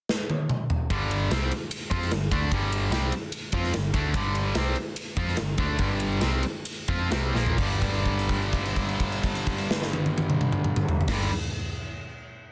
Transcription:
0.09 snare
0.30 high tom
0.49 mid tom
0.70 floor tom
0.90 G1 G2 D3 G3, kick, ride
1.11 ride
1.31 C2 C3 G3 C4, snare, ride
1.51 ride
1.71 ride
1.91 F2 F3 C4 F4, kick, ride
2.02 snare
2.11 G1 G2 D3, snare, ride
2.31 D2 D3 A3 D4, kick, ride
2.52 G1 G2 D3 G3, kick, ride
2.72 ride
2.91 C2 C3 G3 C4, snare, ride
3.12 ride
3.32 ride
3.52 F2 F3 C4 F4, kick, ride
3.64 snare
3.74 G1 G2 D3, snare, ride
3.94 D2 D3 A3 D4, kick, ride
4.14 G1 G2 D3 G3, kick, ride
4.35 ride
4.55 C2 C3 G3 C4, snare, ride
4.76 ride
4.96 ride
5.17 F2 F3 C4 F4, kick, ride
5.28 snare
5.37 G1 G2 D3, snare, ride
5.58 D2 D3 A3 D4, kick, ride
5.79 G1 G2 D3 G3, kick, ride
6.00 ride
6.21 C2 C3 G3 C4, snare, ride
6.43 ride
6.65 ride
6.88 F2 F3 C4 F4, kick, ride
7.11 C2 C3 G3 C4, snare, ride
7.34 A#1 A#2 F3 A#3, snare
7.46 floor tom
7.58 G1 G2 D3, kick, crash
7.62 G3
7.82 kick, crash
7.94 crash
8.06 kick, crash
8.19 crash
8.29 kick, crash
8.42 crash
8.53 kick, crash
8.65 crash
8.76 kick, crash
8.89 crash
9.00 kick, crash
9.12 crash
9.24 kick, crash
9.35 crash
9.47 kick, crash
9.58 crash
9.71 snare
9.82 snare
9.93 high tom
10.06 high tom
10.18 high tom
10.30 mid tom
10.41 mid tom
10.52 mid tom
10.64 mid tom
10.76 mid tom
10.88 floor tom
11.01 floor tom
11.08 G1 G2 D3, kick, snare, crash
11.13 G3

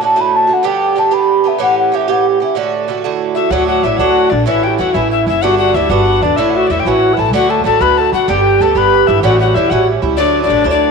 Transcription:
0.01 A2 D3 A3 F#4 A5
0.16 A2 D3 A3 F#4
0.20 B5
0.35 A5
0.47 D3 A3 F#4
0.53 F#5
0.63 G2 D3 B3 G4 G5
0.96 G2 D3 B3 G4 A5
1.11 G2 D3 B3 G4 B5
1.44 D3 B3 G4 E5
1.58 A2 E3 C#4 G4 F#5
1.79 F#5
1.92 A2 E3 C#4 G4 E5
2.08 A2 E3 C#4 G4 F#5
2.40 E3 C#4 G4 E5
2.55 A2 D3 A3 F#4 D5
2.88 A2 D3 A3 F#4
3.04 A2 D3 A3 F#4
3.35 D3 A3 E4 F#4 E5
3.50 D2 A2 F#3 A3 D4 F#4 F#5
3.67 F#4 F#5
3.84 A1 A2 F#3 A3 D4 E4 E5
3.97 D2 F#3 A3 D4 F#4 F#5
4.01 A2
4.30 A#1 F#3 A3 D4 D5
4.46 A1 A2 E3 C#4 E4 E5
4.64 G4 G5
4.78 E2 A2 E3 C#4 E4 F#5
4.82 F#4
4.94 A1 A2 E3 C#4 E4 E5
5.11 E4 E5
5.27 F#1 E3 C#4 E4 E5
5.42 G1 G2 D3 B3 D4 F#4 F#5
5.58 F#4 F#5
5.74 D2 G2 D3 B3 D4 E4 E5
5.89 G1 G2 D3 B3 D4 F#4 F#5
6.21 E2 D3 B3 D4 D5
6.36 A1 A2 D3 A3 E4 E5
6.50 F#5
6.55 F#4 E5
6.67 E2 A2 D3 E4 D5 E5
6.72 A3 E4
6.80 G5
6.85 A1 A2 E3 C#4 E4 F#4 F#5
7.13 E4 A4 B4
7.18 A1 E3 C#4 A5
7.33 D2 A2 D3 A3 F#4 F#5
7.49 A4 A5
7.64 A1 A2 D3 A3 F#4 A4 A5
7.80 D2 A2 D3 A3 F#4 B4 B5
7.98 A4 A5
8.12 D3 A3 F#4 F#5
8.28 G1 G2 D3 B3 G4 G5
8.60 D2 G2 D3 B3 G4 A4 A5
8.75 G1 G2 D3 B3 G4 B4 B5
9.07 G1 D3 B3 E4 G4 E5
9.23 A1 A2 G3 C#4 E4 F#4 F#5
9.40 F#4 F#5
9.54 E2 A2 G3 C#4 E4 E5
9.70 A1 A2 G3 C#4 E4 F#4 F#5
10.02 C#2 G3 C#4 E4
10.17 D2 A2 F#3 A3 D4 D5
10.42 E4 D5
10.46 A1 A2 F#3 D4
10.51 A3 D4
10.64 D2 A2 F#3 A3 D4 C#5
10.70 D4 D5

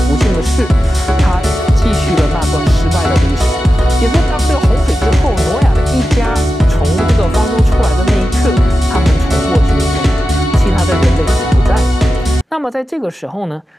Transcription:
Already playing: B1 B3 F#4 F#5
0.10 tambourine
0.21 A1 F#4 A4 B4 D#5, kick, snare, closed hi-hat, tambourine
0.34 closed hi-hat
0.45 C#2, open hi-hat, tambourine
0.59 closed hi-hat, tambourine
0.69 C#2 E4 G#4 C#5 E5, kick, closed hi-hat, tambourine
0.84 open hi-hat
0.95 open hi-hat, tambourine
1.08 C#2 E4 G#4 C#5 F#5, closed hi-hat, tambourine
1.19 kick, snare, closed hi-hat, tambourine
1.33 closed hi-hat
1.43 D2 F#4 A4 D5 E5, open hi-hat, tambourine
1.57 closed hi-hat, tambourine
1.68 kick, closed hi-hat, tambourine
1.82 D2 F#4 A4 D5 E5, closed hi-hat, tambourine
1.93 open hi-hat, tambourine
2.06 snare, tambourine
2.17 A1 F#4 A4 D5 E5, kick, snare, closed hi-hat, tambourine
2.31 closed hi-hat
2.42 D2, open hi-hat, tambourine
2.56 tambourine
2.67 E2 B3 E4 G#4 B4 D#5, kick, closed hi-hat, tambourine
2.80 closed hi-hat
2.91 open hi-hat, tambourine
3.05 E2 E4 G#4 B4 E5, tambourine
3.16 kick, snare, closed hi-hat, tambourine
3.29 closed hi-hat
3.40 B1 F#4 A4 B4 D#5, open hi-hat, tambourine
3.54 closed hi-hat, tambourine
3.65 kick, closed hi-hat, tambourine
3.78 B1 F#4 A4 B4 D#5, closed hi-hat, tambourine
3.90 open hi-hat, tambourine
4.03 tambourine
4.14 A1 F#4 A4 B4 D#5, kick, snare, closed hi-hat, tambourine
4.28 closed hi-hat
4.39 C#2, open hi-hat, tambourine
4.52 closed hi-hat, tambourine
4.63 C#2 E4 G#4 C#5 E5, kick, closed hi-hat, tambourine
4.77 E5, open hi-hat
4.88 open hi-hat, tambourine
5.02 C#2 E4 G#4 C#5 F#5, closed hi-hat, tambourine
5.13 kick, snare, closed hi-hat, tambourine
5.26 closed hi-hat
5.37 D2 F#4 A4 D5 E5, open hi-hat, tambourine
5.51 tambourine
5.62 kick, closed hi-hat, tambourine
5.75 D2 F#4 A4 D5 E5, closed hi-hat, tambourine
5.86 open hi-hat, tambourine
6.00 snare, tambourine
6.11 A1, kick, snare, closed hi-hat, tambourine
6.24 F#4 A4 D5 F#5, closed hi-hat
6.36 D2, open hi-hat, tambourine
6.49 closed hi-hat, tambourine
6.60 E2 B3 E4 F#4 G#4 B4 D#5 F#5, kick, closed hi-hat, tambourine
6.69 D#6
6.74 closed hi-hat
6.85 open hi-hat, tambourine
6.98 E2 E4 G#4 B4 E5, closed hi-hat, tambourine
7.08 kick, snare, closed hi-hat, tambourine
7.23 closed hi-hat
7.34 B1 F#4 A4 B4 D#5, open hi-hat, tambourine
7.47 closed hi-hat, tambourine
7.58 kick, closed hi-hat, tambourine
7.72 B1 F#4 A4 B4 D#5, closed hi-hat, tambourine
7.83 open hi-hat, tambourine
7.97 tambourine
8.08 A1 F#4 A4 B4 D#5, kick, snare, closed hi-hat, tambourine
8.21 closed hi-hat
8.32 C#2, open hi-hat, tambourine
8.46 tambourine
8.57 C#2 E4 G#4 C#5 E5, kick, closed hi-hat, tambourine
8.70 E5, open hi-hat
8.81 open hi-hat, tambourine
8.95 C#2 E4 G#4 C#5 F#5, closed hi-hat, tambourine
9.06 kick, snare, closed hi-hat, tambourine
9.20 closed hi-hat
9.30 D2 F#4 A4 D5 E5, open hi-hat, tambourine
9.44 closed hi-hat, tambourine
9.55 kick, closed hi-hat, tambourine
9.69 D2 F#4 A4 D5 E5, closed hi-hat, tambourine
9.80 open hi-hat, tambourine
9.93 snare, tambourine
10.04 A1 F#4 A4 D5 E5, kick, snare, closed hi-hat, tambourine
10.18 closed hi-hat
10.29 D2, open hi-hat, tambourine
10.42 closed hi-hat, tambourine
10.54 E2 B3 E4 G#4 B4 D#5, kick, closed hi-hat, tambourine
10.67 closed hi-hat
10.78 open hi-hat, tambourine
10.91 E2 E4 G#4 B4 E5, tambourine
11.03 kick, snare, closed hi-hat, tambourine
11.16 closed hi-hat
11.27 B1 F#4 A4 B4 D#5, open hi-hat, tambourine
11.41 closed hi-hat, tambourine
11.52 kick, closed hi-hat, tambourine
11.65 B1 F#4 A4 B4 D#5, closed hi-hat, tambourine
11.77 open hi-hat, tambourine
11.90 tambourine
12.01 A1 F#4 A4 B4 D#5, kick, snare, closed hi-hat, tambourine
12.15 closed hi-hat
12.25 C#2, open hi-hat, tambourine

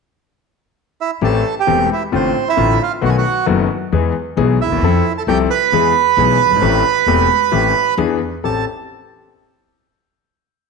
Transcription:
1.01 E4 E5
1.21 A1 A2 E3 A3 C4 G4 A4 A5
1.59 G4 G5
1.67 E1 E2 E3 A3 C4 G4
1.92 E4 E5
2.12 A1 A2 D3 A3 C4 F4 C5
2.48 E4 E5
2.57 A1 A2 D3 A3 C4 F4
2.82 F4 F5
3.01 B1 B2 D#3 A3 B3 F#4
3.06 F#5 G#5
3.18 F#4 F#5
3.46 F#1 F#2 D#3 A3 B3 F#4
3.92 E2 E3 G#3 B3 G#4
4.37 B1 B2 E3 G#3 B3 G#4
4.61 E4 E5
4.66 D2
4.71 D#2
4.77 E2
4.82 F2 F3 C4 E4 A4
5.18 A4 A5
5.27 C2 C3 F3 C4 E4 G4 A4 G5
5.50 B4 B5
5.72 E2 E3 G#3 B3 G#4
6.17 B1 B2 E3 G#3 B3 G#4
6.45 F#1
6.51 G1
6.56 G#1
6.62 A1 A2 E3 A3 C4 G4
7.06 E1 E2 E3 A3 C4 G4
7.51 A1 A2 E3 A3 C4 G4
7.97 E2 E3 B3 D4 G#4
8.44 A1 C4 G4 A4 A5

